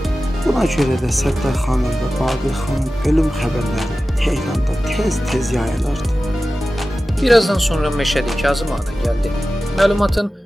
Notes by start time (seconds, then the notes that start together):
0.05 F1 F3 C4 D#4 G#4 D#5 D#6, kick, closed hi-hat
0.15 F4
0.23 C4, closed hi-hat
0.33 F1 F3 C4 D#4 G#4 D#5 F5 F6
0.42 C4, closed hi-hat
0.52 C5
0.61 F1 F3 C4 D#4 G#4 C5 D#5 D#6, closed hi-hat
0.66 closed hi-hat
0.71 F4
0.80 C4, clap, closed hi-hat
0.90 F2 F3 C4 D#4 F4 G#4 G5 G6
0.98 F4, kick, closed hi-hat
1.09 F4, kick
1.17 F2 F3 C4 D#4 G#4 C5 D5 D6, closed hi-hat
1.27 D#4, clap, closed hi-hat
1.32 closed hi-hat
1.36 G1 G3 D4 D#4 G#4 A#4 D5 D6, closed hi-hat
1.46 G4
1.54 G1 G3 D4 D#4 A#4 D5 D#5, kick, closed hi-hat
1.65 G4
1.73 D4, closed hi-hat
1.84 G1 G3 D4 D#4 A#4 D#5 D#6
1.92 D4, closed hi-hat
2.02 D5
2.11 G1 G3 D4 D#4 A#4 C5 D5 D6, closed hi-hat
2.16 closed hi-hat
2.21 G4
2.30 D4, clap, closed hi-hat
2.40 G1 G3 D4 D#4 G4 A#4 F5 F6
2.48 D4, closed hi-hat
2.59 A#4
2.67 G1 G3 D4 D#4 A#4 C5 D#5 C6, closed hi-hat
2.77 D5, kick, closed hi-hat
2.82 closed hi-hat
2.86 G1 G3 D4 D#4 A#4 D5 D6, closed hi-hat
2.96 G4
3.04 G1 G3 D4 D#4 A#4 D5 D6, kick, closed hi-hat
3.15 G4
3.23 D4, closed hi-hat
3.34 G1 G3 D4 D#4 A#4 D5 D#5 D#6
3.42 D4, closed hi-hat
3.52 D5
3.61 G1 G3 D4 D#4 A#4 D5 D6, closed hi-hat
3.66 closed hi-hat
3.71 G4
3.80 D4, clap, closed hi-hat
3.90 G1 G3 D4 D#4 G4 A#4 F5 F6
3.98 D4, kick, closed hi-hat
4.09 A#4, kick
4.17 G1 G3 D4 D#4 A#4 C5 D5 C6, closed hi-hat
4.27 D5, clap, closed hi-hat
4.32 G3 D#4, closed hi-hat
4.36 G2 D4 A#4 C5 D5 D6, closed hi-hat
4.46 G4
4.54 G#1 G#3 B3 D#4 A#4 D#5 D#6, kick, closed hi-hat
4.65 A#4
4.73 D#4, closed hi-hat
4.83 G#1 G#3 B3 D#4 A#4 B4 D#5 F5 F6
4.92 D#4, closed hi-hat
5.02 D#5
5.11 G#1 G#3 B3 D#4 A#4 B4 D#5 D#6, closed hi-hat
5.16 closed hi-hat
5.21 A#4
5.30 D#4, clap, closed hi-hat
5.40 G#1 G#3 B3 D#4 A#4 G#5 G#6
5.48 D#4, closed hi-hat
5.59 B4
5.67 G#1 G#3 B3 D#4 A#4 D#5 D#6, closed hi-hat
5.77 D#5, kick, closed hi-hat
5.82 D#4, closed hi-hat
5.86 G#1 G#3 B3 D#4 A#4 D5 D#5 D#6, closed hi-hat
5.96 A#4
6.05 G#1 G#3 B3 D#4 A#4 B4 D#5 D#6, kick, closed hi-hat
6.15 A#4
6.23 D#4, closed hi-hat
6.33 G#1 G#3 B3 D#4 A#4 B4 F5 F6
6.42 D#4, closed hi-hat
6.53 D#5
6.61 G#1 G#3 B3 D#4 G#4 A#4 D#5 D#6, closed hi-hat
6.66 closed hi-hat
6.71 A#4
6.80 D#4, clap, closed hi-hat
6.90 G#1 G#3 B3 D#4 A#4 G#5 G#6
6.98 D#4, kick, closed hi-hat
7.09 G#2 G#3 B3 D#4 A#4 B4 F5 F6, kick
7.17 D#4 G#4, snare, closed hi-hat
7.27 D#5, snare, closed hi-hat
7.32 closed hi-hat
7.36 G#3 B3 D#4 G4 A#4 F5 F6, closed hi-hat
7.42 A#4, snare
7.55 D#1 G3 D4 D#4 A#4 D5 D6, kick, closed hi-hat
7.65 D5
7.73 D4, closed hi-hat
7.84 D#1 G3 D4 D#4 A#4 D5 D#5 D#6
7.92 D4, closed hi-hat
8.03 D5
8.11 D#1 G3 D4 D#4 A#4 D5 D6, closed hi-hat
8.16 closed hi-hat
8.21 G4
8.30 D4, clap, closed hi-hat
8.40 D#1 G3 D4 D#4 A#4 D5 F5 F6
8.48 D4, closed hi-hat
8.59 A#4
8.67 D#1 G3 D4 D#4 A#4 C5 D5 C6, closed hi-hat
8.77 D5, kick, closed hi-hat
8.82 closed hi-hat
8.86 D#1 G3 D4 D#4 A#4 C5 D5 D6, closed hi-hat
8.96 G4
9.05 D#1 G3 D4 D#4 A#4 D5 D6, kick, closed hi-hat
9.15 D5
9.24 D4, closed hi-hat
9.34 D#1 G3 D4 D#4 A#4 D5 D#5 D#6
9.42 D4, closed hi-hat
9.53 D5
9.61 D#1 G3 D4 D#4 A#4 D5 D6, closed hi-hat
9.66 closed hi-hat
9.71 G4
9.80 D4, clap, closed hi-hat
9.90 D#1 G3 D4 D#4 A#4 D5 F5 F6
9.98 D4, kick, closed hi-hat
10.09 A#4, kick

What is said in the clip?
Buna görə də Səttər xanım və Baqir xanın ölüm xəbərləri Tehranda tez-tez yayılırdı. Birazdan sonra Məşədi Kazım ağa da gəldi. Məlumatın